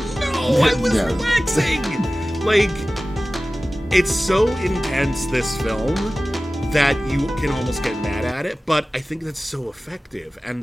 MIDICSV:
0, 0, Header, 1, 6, 480
1, 0, Start_track
1, 0, Key_signature, 1, "minor"
1, 0, Tempo, 375000
1, 1404, Time_signature, 4, 2, 24, 8
1, 10650, End_track
2, 0, Start_track
2, 0, Title_t, "Flute"
2, 0, Program_c, 0, 73
2, 687, Note_on_c, 0, 79, 86
2, 1362, Note_off_c, 0, 79, 0
2, 1884, Note_on_c, 0, 79, 93
2, 2112, Note_off_c, 0, 79, 0
2, 2124, Note_on_c, 0, 81, 97
2, 3033, Note_off_c, 0, 81, 0
2, 3084, Note_on_c, 0, 79, 85
2, 3312, Note_off_c, 0, 79, 0
2, 5726, Note_on_c, 0, 79, 84
2, 5953, Note_off_c, 0, 79, 0
2, 5965, Note_on_c, 0, 81, 86
2, 6873, Note_off_c, 0, 81, 0
2, 6924, Note_on_c, 0, 79, 81
2, 7152, Note_off_c, 0, 79, 0
2, 8368, Note_on_c, 0, 79, 87
2, 9043, Note_off_c, 0, 79, 0
2, 9565, Note_on_c, 0, 79, 93
2, 9793, Note_off_c, 0, 79, 0
2, 9804, Note_on_c, 0, 81, 95
2, 10650, Note_off_c, 0, 81, 0
2, 10650, End_track
3, 0, Start_track
3, 0, Title_t, "Grand piano"
3, 0, Program_c, 1, 0
3, 0, Note_on_c, 1, 69, 80
3, 185, Note_off_c, 1, 69, 0
3, 209, Note_on_c, 1, 67, 88
3, 420, Note_off_c, 1, 67, 0
3, 436, Note_on_c, 1, 64, 106
3, 653, Note_off_c, 1, 64, 0
3, 686, Note_on_c, 1, 64, 80
3, 1137, Note_off_c, 1, 64, 0
3, 1161, Note_on_c, 1, 67, 89
3, 1376, Note_off_c, 1, 67, 0
3, 1414, Note_on_c, 1, 64, 77
3, 1623, Note_off_c, 1, 64, 0
3, 1643, Note_on_c, 1, 71, 84
3, 1857, Note_off_c, 1, 71, 0
3, 1883, Note_on_c, 1, 69, 97
3, 2222, Note_off_c, 1, 69, 0
3, 2252, Note_on_c, 1, 67, 88
3, 2355, Note_off_c, 1, 67, 0
3, 2369, Note_on_c, 1, 64, 82
3, 2580, Note_off_c, 1, 64, 0
3, 2608, Note_on_c, 1, 64, 74
3, 3057, Note_off_c, 1, 64, 0
3, 3084, Note_on_c, 1, 67, 78
3, 3297, Note_off_c, 1, 67, 0
3, 3316, Note_on_c, 1, 67, 106
3, 3658, Note_off_c, 1, 67, 0
3, 3691, Note_on_c, 1, 69, 77
3, 4026, Note_off_c, 1, 69, 0
3, 4051, Note_on_c, 1, 67, 87
3, 4262, Note_off_c, 1, 67, 0
3, 4279, Note_on_c, 1, 64, 100
3, 4495, Note_off_c, 1, 64, 0
3, 4520, Note_on_c, 1, 64, 74
3, 4973, Note_off_c, 1, 64, 0
3, 5006, Note_on_c, 1, 67, 90
3, 5219, Note_off_c, 1, 67, 0
3, 5243, Note_on_c, 1, 64, 84
3, 5457, Note_off_c, 1, 64, 0
3, 5479, Note_on_c, 1, 71, 90
3, 5695, Note_off_c, 1, 71, 0
3, 5716, Note_on_c, 1, 69, 96
3, 6058, Note_off_c, 1, 69, 0
3, 6085, Note_on_c, 1, 67, 84
3, 6191, Note_off_c, 1, 67, 0
3, 6200, Note_on_c, 1, 64, 92
3, 6416, Note_off_c, 1, 64, 0
3, 6447, Note_on_c, 1, 64, 76
3, 6897, Note_off_c, 1, 64, 0
3, 6923, Note_on_c, 1, 67, 76
3, 7137, Note_off_c, 1, 67, 0
3, 7163, Note_on_c, 1, 67, 99
3, 7502, Note_off_c, 1, 67, 0
3, 7528, Note_on_c, 1, 69, 78
3, 7864, Note_off_c, 1, 69, 0
3, 7888, Note_on_c, 1, 67, 90
3, 8100, Note_off_c, 1, 67, 0
3, 8116, Note_on_c, 1, 64, 107
3, 8333, Note_off_c, 1, 64, 0
3, 8366, Note_on_c, 1, 64, 79
3, 8816, Note_off_c, 1, 64, 0
3, 8840, Note_on_c, 1, 67, 89
3, 9056, Note_off_c, 1, 67, 0
3, 9096, Note_on_c, 1, 64, 78
3, 9304, Note_off_c, 1, 64, 0
3, 9324, Note_on_c, 1, 71, 88
3, 9537, Note_off_c, 1, 71, 0
3, 9565, Note_on_c, 1, 69, 96
3, 9903, Note_off_c, 1, 69, 0
3, 9933, Note_on_c, 1, 67, 85
3, 10036, Note_off_c, 1, 67, 0
3, 10049, Note_on_c, 1, 64, 79
3, 10261, Note_off_c, 1, 64, 0
3, 10289, Note_on_c, 1, 64, 77
3, 10650, Note_off_c, 1, 64, 0
3, 10650, End_track
4, 0, Start_track
4, 0, Title_t, "Felt piano"
4, 0, Program_c, 2, 0
4, 0, Control_c, 2, 64, 127
4, 0, Note_on_c, 2, 50, 90
4, 0, Note_on_c, 2, 52, 83
4, 0, Note_on_c, 2, 55, 85
4, 0, Note_on_c, 2, 59, 84
4, 0, Note_on_c, 2, 62, 101
4, 205, Note_off_c, 2, 59, 0
4, 205, Note_on_c, 2, 59, 89
4, 445, Note_off_c, 2, 62, 0
4, 445, Note_on_c, 2, 62, 102
4, 666, Note_off_c, 2, 50, 0
4, 685, Note_on_c, 2, 50, 80
4, 907, Note_off_c, 2, 52, 0
4, 927, Note_on_c, 2, 52, 82
4, 1143, Note_off_c, 2, 55, 0
4, 1163, Note_on_c, 2, 55, 89
4, 1385, Note_off_c, 2, 50, 0
4, 1403, Note_off_c, 2, 55, 0
4, 1404, Note_off_c, 2, 59, 0
4, 1404, Note_off_c, 2, 62, 0
4, 1404, Note_on_c, 2, 50, 93
4, 1405, Note_off_c, 2, 52, 0
4, 1422, Control_c, 2, 64, 0
4, 1646, Note_on_c, 2, 52, 80
4, 1664, Control_c, 2, 64, 127
4, 1884, Note_on_c, 2, 55, 94
4, 2124, Note_on_c, 2, 59, 80
4, 2364, Note_on_c, 2, 62, 105
4, 2587, Note_off_c, 2, 50, 0
4, 2606, Note_on_c, 2, 50, 75
4, 2825, Note_off_c, 2, 52, 0
4, 2845, Note_on_c, 2, 52, 90
4, 3065, Note_off_c, 2, 55, 0
4, 3084, Note_on_c, 2, 55, 88
4, 3305, Note_off_c, 2, 50, 0
4, 3324, Note_off_c, 2, 59, 0
4, 3324, Note_on_c, 2, 50, 97
4, 3550, Note_off_c, 2, 52, 0
4, 3564, Note_off_c, 2, 62, 0
4, 3569, Note_on_c, 2, 52, 81
4, 3784, Note_off_c, 2, 55, 0
4, 3803, Note_on_c, 2, 55, 91
4, 4044, Note_on_c, 2, 59, 91
4, 4284, Note_on_c, 2, 62, 105
4, 4506, Note_off_c, 2, 50, 0
4, 4526, Note_on_c, 2, 50, 83
4, 4742, Note_off_c, 2, 52, 0
4, 4761, Note_on_c, 2, 52, 81
4, 4986, Note_off_c, 2, 55, 0
4, 5005, Note_on_c, 2, 55, 86
4, 5225, Note_off_c, 2, 50, 0
4, 5243, Note_off_c, 2, 52, 0
4, 5244, Note_off_c, 2, 55, 0
4, 5244, Note_off_c, 2, 59, 0
4, 5244, Note_off_c, 2, 62, 0
4, 5244, Note_on_c, 2, 50, 95
4, 5259, Control_c, 2, 64, 0
4, 5479, Control_c, 2, 64, 127
4, 5486, Note_on_c, 2, 52, 83
4, 5724, Note_on_c, 2, 55, 93
4, 5965, Note_on_c, 2, 59, 88
4, 6203, Note_on_c, 2, 62, 102
4, 6428, Note_off_c, 2, 50, 0
4, 6447, Note_on_c, 2, 50, 83
4, 6666, Note_off_c, 2, 52, 0
4, 6686, Note_on_c, 2, 52, 85
4, 6906, Note_off_c, 2, 55, 0
4, 6925, Note_on_c, 2, 55, 88
4, 7144, Note_off_c, 2, 50, 0
4, 7163, Note_on_c, 2, 50, 91
4, 7164, Note_off_c, 2, 59, 0
4, 7386, Note_off_c, 2, 52, 0
4, 7404, Note_off_c, 2, 62, 0
4, 7406, Note_on_c, 2, 52, 82
4, 7626, Note_off_c, 2, 55, 0
4, 7645, Note_on_c, 2, 55, 90
4, 7885, Note_on_c, 2, 59, 90
4, 8126, Note_on_c, 2, 62, 102
4, 8347, Note_off_c, 2, 50, 0
4, 8366, Note_on_c, 2, 50, 82
4, 8587, Note_off_c, 2, 52, 0
4, 8606, Note_on_c, 2, 52, 83
4, 8824, Note_off_c, 2, 55, 0
4, 8843, Note_on_c, 2, 55, 90
4, 9065, Note_off_c, 2, 50, 0
4, 9083, Note_off_c, 2, 55, 0
4, 9084, Note_on_c, 2, 50, 94
4, 9085, Note_off_c, 2, 52, 0
4, 9085, Note_off_c, 2, 59, 0
4, 9085, Note_off_c, 2, 62, 0
4, 9098, Control_c, 2, 64, 0
4, 9325, Note_on_c, 2, 52, 81
4, 9346, Control_c, 2, 64, 127
4, 9564, Note_on_c, 2, 55, 96
4, 9804, Note_on_c, 2, 59, 82
4, 10044, Note_on_c, 2, 62, 102
4, 10266, Note_off_c, 2, 50, 0
4, 10285, Note_on_c, 2, 50, 73
4, 10504, Note_off_c, 2, 52, 0
4, 10524, Note_on_c, 2, 52, 90
4, 10650, Note_off_c, 2, 50, 0
4, 10650, Note_off_c, 2, 52, 0
4, 10650, Note_off_c, 2, 55, 0
4, 10650, Note_off_c, 2, 59, 0
4, 10650, Note_off_c, 2, 62, 0
4, 10650, End_track
5, 0, Start_track
5, 0, Title_t, "808-style bass"
5, 0, Program_c, 3, 38
5, 0, Note_on_c, 3, 28, 107
5, 194, Note_off_c, 3, 28, 0
5, 204, Note_on_c, 3, 40, 104
5, 780, Note_off_c, 3, 40, 0
5, 805, Note_on_c, 3, 28, 103
5, 1150, Note_off_c, 3, 28, 0
5, 1164, Note_on_c, 3, 28, 102
5, 1394, Note_off_c, 3, 28, 0
5, 1404, Note_on_c, 3, 28, 113
5, 1750, Note_off_c, 3, 28, 0
5, 1764, Note_on_c, 3, 28, 107
5, 2004, Note_on_c, 3, 47, 100
5, 2023, Note_off_c, 3, 28, 0
5, 2118, Note_off_c, 3, 47, 0
5, 2124, Note_on_c, 3, 28, 104
5, 2355, Note_off_c, 3, 28, 0
5, 2604, Note_on_c, 3, 40, 109
5, 3295, Note_off_c, 3, 40, 0
5, 3324, Note_on_c, 3, 28, 112
5, 3565, Note_on_c, 3, 40, 105
5, 3584, Note_off_c, 3, 28, 0
5, 3678, Note_off_c, 3, 40, 0
5, 3683, Note_on_c, 3, 28, 99
5, 3799, Note_off_c, 3, 28, 0
5, 3804, Note_on_c, 3, 31, 111
5, 4034, Note_off_c, 3, 31, 0
5, 4044, Note_on_c, 3, 28, 103
5, 4620, Note_off_c, 3, 28, 0
5, 4645, Note_on_c, 3, 28, 111
5, 4884, Note_on_c, 3, 40, 100
5, 4903, Note_off_c, 3, 28, 0
5, 4998, Note_off_c, 3, 40, 0
5, 5004, Note_on_c, 3, 28, 102
5, 5235, Note_off_c, 3, 28, 0
5, 5244, Note_on_c, 3, 28, 118
5, 5590, Note_off_c, 3, 28, 0
5, 5604, Note_on_c, 3, 40, 103
5, 5950, Note_off_c, 3, 40, 0
5, 5965, Note_on_c, 3, 28, 107
5, 6203, Note_on_c, 3, 35, 105
5, 6222, Note_off_c, 3, 28, 0
5, 6432, Note_off_c, 3, 35, 0
5, 6445, Note_on_c, 3, 28, 107
5, 7135, Note_off_c, 3, 28, 0
5, 7164, Note_on_c, 3, 28, 119
5, 7510, Note_off_c, 3, 28, 0
5, 7524, Note_on_c, 3, 28, 102
5, 7635, Note_off_c, 3, 28, 0
5, 7643, Note_on_c, 3, 28, 109
5, 7874, Note_off_c, 3, 28, 0
5, 7884, Note_on_c, 3, 40, 103
5, 8460, Note_off_c, 3, 40, 0
5, 8484, Note_on_c, 3, 28, 106
5, 8830, Note_off_c, 3, 28, 0
5, 8844, Note_on_c, 3, 28, 103
5, 9074, Note_off_c, 3, 28, 0
5, 9084, Note_on_c, 3, 28, 116
5, 9430, Note_off_c, 3, 28, 0
5, 9443, Note_on_c, 3, 28, 109
5, 9683, Note_on_c, 3, 47, 102
5, 9703, Note_off_c, 3, 28, 0
5, 9798, Note_off_c, 3, 47, 0
5, 9805, Note_on_c, 3, 28, 105
5, 10035, Note_off_c, 3, 28, 0
5, 10284, Note_on_c, 3, 40, 108
5, 10650, Note_off_c, 3, 40, 0
5, 10650, End_track
6, 0, Start_track
6, 0, Title_t, "Drums"
6, 24, Note_on_c, 9, 42, 62
6, 84, Note_off_c, 9, 42, 0
6, 84, Note_on_c, 9, 42, 63
6, 144, Note_off_c, 9, 42, 0
6, 144, Note_on_c, 9, 42, 63
6, 204, Note_on_c, 9, 36, 96
6, 206, Note_off_c, 9, 42, 0
6, 206, Note_on_c, 9, 42, 77
6, 325, Note_off_c, 9, 42, 0
6, 325, Note_on_c, 9, 42, 67
6, 332, Note_off_c, 9, 36, 0
6, 442, Note_on_c, 9, 39, 122
6, 443, Note_off_c, 9, 42, 0
6, 443, Note_on_c, 9, 42, 87
6, 562, Note_off_c, 9, 42, 0
6, 562, Note_on_c, 9, 42, 59
6, 570, Note_off_c, 9, 39, 0
6, 686, Note_off_c, 9, 42, 0
6, 686, Note_on_c, 9, 42, 84
6, 803, Note_off_c, 9, 42, 0
6, 803, Note_on_c, 9, 42, 55
6, 805, Note_on_c, 9, 36, 99
6, 924, Note_off_c, 9, 42, 0
6, 924, Note_on_c, 9, 42, 45
6, 933, Note_off_c, 9, 36, 0
6, 1004, Note_off_c, 9, 42, 0
6, 1004, Note_on_c, 9, 42, 59
6, 1084, Note_off_c, 9, 42, 0
6, 1084, Note_on_c, 9, 42, 70
6, 1164, Note_off_c, 9, 42, 0
6, 1164, Note_on_c, 9, 36, 103
6, 1164, Note_on_c, 9, 42, 76
6, 1292, Note_off_c, 9, 36, 0
6, 1292, Note_off_c, 9, 42, 0
6, 1404, Note_on_c, 9, 36, 111
6, 1404, Note_on_c, 9, 42, 89
6, 1524, Note_off_c, 9, 42, 0
6, 1524, Note_on_c, 9, 42, 84
6, 1532, Note_off_c, 9, 36, 0
6, 1644, Note_off_c, 9, 42, 0
6, 1644, Note_on_c, 9, 42, 52
6, 1764, Note_off_c, 9, 42, 0
6, 1764, Note_on_c, 9, 36, 95
6, 1764, Note_on_c, 9, 42, 59
6, 1884, Note_off_c, 9, 42, 0
6, 1884, Note_on_c, 9, 42, 61
6, 1892, Note_off_c, 9, 36, 0
6, 1944, Note_off_c, 9, 42, 0
6, 1944, Note_on_c, 9, 42, 62
6, 2004, Note_off_c, 9, 42, 0
6, 2004, Note_on_c, 9, 42, 64
6, 2064, Note_off_c, 9, 42, 0
6, 2064, Note_on_c, 9, 42, 62
6, 2125, Note_on_c, 9, 36, 99
6, 2127, Note_off_c, 9, 42, 0
6, 2127, Note_on_c, 9, 42, 74
6, 2245, Note_off_c, 9, 42, 0
6, 2245, Note_on_c, 9, 42, 69
6, 2253, Note_off_c, 9, 36, 0
6, 2363, Note_on_c, 9, 39, 126
6, 2364, Note_off_c, 9, 42, 0
6, 2364, Note_on_c, 9, 42, 86
6, 2483, Note_off_c, 9, 42, 0
6, 2483, Note_on_c, 9, 42, 56
6, 2491, Note_off_c, 9, 39, 0
6, 2604, Note_on_c, 9, 36, 100
6, 2606, Note_off_c, 9, 42, 0
6, 2606, Note_on_c, 9, 42, 83
6, 2724, Note_off_c, 9, 42, 0
6, 2724, Note_on_c, 9, 42, 56
6, 2732, Note_off_c, 9, 36, 0
6, 2844, Note_off_c, 9, 42, 0
6, 2844, Note_on_c, 9, 42, 44
6, 2924, Note_off_c, 9, 42, 0
6, 2924, Note_on_c, 9, 42, 59
6, 3004, Note_off_c, 9, 42, 0
6, 3004, Note_on_c, 9, 42, 72
6, 3084, Note_off_c, 9, 42, 0
6, 3084, Note_on_c, 9, 42, 80
6, 3212, Note_off_c, 9, 42, 0
6, 3324, Note_on_c, 9, 36, 113
6, 3324, Note_on_c, 9, 42, 87
6, 3443, Note_off_c, 9, 42, 0
6, 3443, Note_on_c, 9, 42, 84
6, 3452, Note_off_c, 9, 36, 0
6, 3564, Note_off_c, 9, 42, 0
6, 3564, Note_on_c, 9, 42, 52
6, 3683, Note_off_c, 9, 42, 0
6, 3683, Note_on_c, 9, 36, 96
6, 3683, Note_on_c, 9, 42, 56
6, 3803, Note_off_c, 9, 42, 0
6, 3803, Note_on_c, 9, 39, 104
6, 3803, Note_on_c, 9, 42, 76
6, 3811, Note_off_c, 9, 36, 0
6, 3931, Note_off_c, 9, 39, 0
6, 3931, Note_off_c, 9, 42, 0
6, 4044, Note_on_c, 9, 36, 97
6, 4047, Note_on_c, 9, 46, 76
6, 4165, Note_on_c, 9, 42, 72
6, 4172, Note_off_c, 9, 36, 0
6, 4175, Note_off_c, 9, 46, 0
6, 4283, Note_off_c, 9, 42, 0
6, 4283, Note_on_c, 9, 39, 119
6, 4283, Note_on_c, 9, 42, 87
6, 4403, Note_off_c, 9, 42, 0
6, 4403, Note_on_c, 9, 42, 57
6, 4411, Note_off_c, 9, 39, 0
6, 4527, Note_off_c, 9, 42, 0
6, 4527, Note_on_c, 9, 42, 83
6, 4644, Note_off_c, 9, 42, 0
6, 4644, Note_on_c, 9, 42, 56
6, 4645, Note_on_c, 9, 36, 102
6, 4765, Note_off_c, 9, 42, 0
6, 4765, Note_on_c, 9, 42, 70
6, 4773, Note_off_c, 9, 36, 0
6, 4893, Note_off_c, 9, 42, 0
6, 5004, Note_on_c, 9, 36, 101
6, 5004, Note_on_c, 9, 42, 76
6, 5132, Note_off_c, 9, 36, 0
6, 5132, Note_off_c, 9, 42, 0
6, 5244, Note_on_c, 9, 36, 110
6, 5244, Note_on_c, 9, 42, 87
6, 5364, Note_off_c, 9, 42, 0
6, 5364, Note_on_c, 9, 42, 82
6, 5372, Note_off_c, 9, 36, 0
6, 5484, Note_off_c, 9, 42, 0
6, 5484, Note_on_c, 9, 42, 51
6, 5603, Note_off_c, 9, 42, 0
6, 5603, Note_on_c, 9, 42, 57
6, 5604, Note_on_c, 9, 36, 96
6, 5724, Note_off_c, 9, 42, 0
6, 5724, Note_on_c, 9, 42, 64
6, 5732, Note_off_c, 9, 36, 0
6, 5784, Note_off_c, 9, 42, 0
6, 5784, Note_on_c, 9, 42, 62
6, 5844, Note_off_c, 9, 42, 0
6, 5844, Note_on_c, 9, 42, 63
6, 5905, Note_off_c, 9, 42, 0
6, 5905, Note_on_c, 9, 42, 64
6, 5965, Note_on_c, 9, 36, 96
6, 5967, Note_off_c, 9, 42, 0
6, 5967, Note_on_c, 9, 42, 76
6, 6086, Note_off_c, 9, 42, 0
6, 6086, Note_on_c, 9, 42, 68
6, 6093, Note_off_c, 9, 36, 0
6, 6203, Note_on_c, 9, 39, 119
6, 6204, Note_off_c, 9, 42, 0
6, 6204, Note_on_c, 9, 42, 88
6, 6323, Note_off_c, 9, 42, 0
6, 6323, Note_on_c, 9, 42, 58
6, 6331, Note_off_c, 9, 39, 0
6, 6444, Note_on_c, 9, 36, 99
6, 6446, Note_off_c, 9, 42, 0
6, 6446, Note_on_c, 9, 42, 83
6, 6564, Note_off_c, 9, 42, 0
6, 6564, Note_on_c, 9, 42, 57
6, 6572, Note_off_c, 9, 36, 0
6, 6684, Note_off_c, 9, 42, 0
6, 6684, Note_on_c, 9, 42, 44
6, 6764, Note_off_c, 9, 42, 0
6, 6764, Note_on_c, 9, 42, 58
6, 6844, Note_off_c, 9, 42, 0
6, 6844, Note_on_c, 9, 42, 73
6, 6924, Note_off_c, 9, 42, 0
6, 6924, Note_on_c, 9, 42, 78
6, 7052, Note_off_c, 9, 42, 0
6, 7164, Note_on_c, 9, 36, 112
6, 7164, Note_on_c, 9, 42, 85
6, 7283, Note_off_c, 9, 42, 0
6, 7283, Note_on_c, 9, 42, 82
6, 7292, Note_off_c, 9, 36, 0
6, 7404, Note_off_c, 9, 42, 0
6, 7404, Note_on_c, 9, 42, 52
6, 7524, Note_off_c, 9, 42, 0
6, 7524, Note_on_c, 9, 36, 95
6, 7524, Note_on_c, 9, 42, 57
6, 7643, Note_on_c, 9, 39, 101
6, 7644, Note_off_c, 9, 42, 0
6, 7644, Note_on_c, 9, 42, 64
6, 7652, Note_off_c, 9, 36, 0
6, 7704, Note_off_c, 9, 42, 0
6, 7704, Note_on_c, 9, 42, 61
6, 7764, Note_off_c, 9, 42, 0
6, 7764, Note_on_c, 9, 42, 63
6, 7771, Note_off_c, 9, 39, 0
6, 7824, Note_off_c, 9, 42, 0
6, 7824, Note_on_c, 9, 42, 61
6, 7884, Note_on_c, 9, 36, 96
6, 7886, Note_off_c, 9, 42, 0
6, 7886, Note_on_c, 9, 42, 78
6, 8005, Note_off_c, 9, 42, 0
6, 8005, Note_on_c, 9, 42, 67
6, 8012, Note_off_c, 9, 36, 0
6, 8122, Note_on_c, 9, 39, 121
6, 8123, Note_off_c, 9, 42, 0
6, 8123, Note_on_c, 9, 42, 86
6, 8242, Note_off_c, 9, 42, 0
6, 8242, Note_on_c, 9, 42, 59
6, 8250, Note_off_c, 9, 39, 0
6, 8366, Note_off_c, 9, 42, 0
6, 8366, Note_on_c, 9, 42, 85
6, 8483, Note_off_c, 9, 42, 0
6, 8483, Note_on_c, 9, 42, 56
6, 8484, Note_on_c, 9, 36, 101
6, 8604, Note_off_c, 9, 42, 0
6, 8604, Note_on_c, 9, 42, 44
6, 8612, Note_off_c, 9, 36, 0
6, 8684, Note_off_c, 9, 42, 0
6, 8684, Note_on_c, 9, 42, 60
6, 8764, Note_off_c, 9, 42, 0
6, 8764, Note_on_c, 9, 42, 74
6, 8844, Note_off_c, 9, 42, 0
6, 8844, Note_on_c, 9, 36, 104
6, 8844, Note_on_c, 9, 42, 77
6, 8972, Note_off_c, 9, 36, 0
6, 8972, Note_off_c, 9, 42, 0
6, 9084, Note_on_c, 9, 36, 112
6, 9084, Note_on_c, 9, 42, 85
6, 9204, Note_off_c, 9, 42, 0
6, 9204, Note_on_c, 9, 42, 81
6, 9212, Note_off_c, 9, 36, 0
6, 9324, Note_off_c, 9, 42, 0
6, 9324, Note_on_c, 9, 42, 51
6, 9443, Note_on_c, 9, 36, 95
6, 9444, Note_off_c, 9, 42, 0
6, 9444, Note_on_c, 9, 42, 56
6, 9564, Note_off_c, 9, 42, 0
6, 9564, Note_on_c, 9, 42, 62
6, 9571, Note_off_c, 9, 36, 0
6, 9624, Note_off_c, 9, 42, 0
6, 9624, Note_on_c, 9, 42, 64
6, 9684, Note_off_c, 9, 42, 0
6, 9684, Note_on_c, 9, 42, 61
6, 9745, Note_off_c, 9, 42, 0
6, 9745, Note_on_c, 9, 42, 63
6, 9804, Note_on_c, 9, 36, 94
6, 9807, Note_off_c, 9, 42, 0
6, 9807, Note_on_c, 9, 42, 79
6, 9926, Note_off_c, 9, 42, 0
6, 9926, Note_on_c, 9, 42, 69
6, 9932, Note_off_c, 9, 36, 0
6, 10043, Note_on_c, 9, 39, 124
6, 10044, Note_off_c, 9, 42, 0
6, 10044, Note_on_c, 9, 42, 86
6, 10163, Note_off_c, 9, 42, 0
6, 10163, Note_on_c, 9, 42, 57
6, 10171, Note_off_c, 9, 39, 0
6, 10284, Note_on_c, 9, 36, 98
6, 10287, Note_off_c, 9, 42, 0
6, 10287, Note_on_c, 9, 42, 85
6, 10404, Note_off_c, 9, 42, 0
6, 10404, Note_on_c, 9, 42, 57
6, 10412, Note_off_c, 9, 36, 0
6, 10524, Note_off_c, 9, 42, 0
6, 10524, Note_on_c, 9, 42, 44
6, 10605, Note_off_c, 9, 42, 0
6, 10605, Note_on_c, 9, 42, 57
6, 10650, Note_off_c, 9, 42, 0
6, 10650, End_track
0, 0, End_of_file